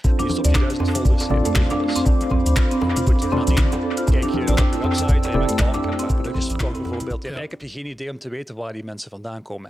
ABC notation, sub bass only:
X:1
M:4/4
L:1/16
Q:"Swing 16ths" 1/4=119
K:Ddor
V:1 name="Sub bass" clef=bass
z3 D,, z6 A,,, z4 z | z3 D,, z6 z C,, z4 | z3 A,,, z6 E,,, z4 z | z3 A,,, z8 z2 A,,, z |]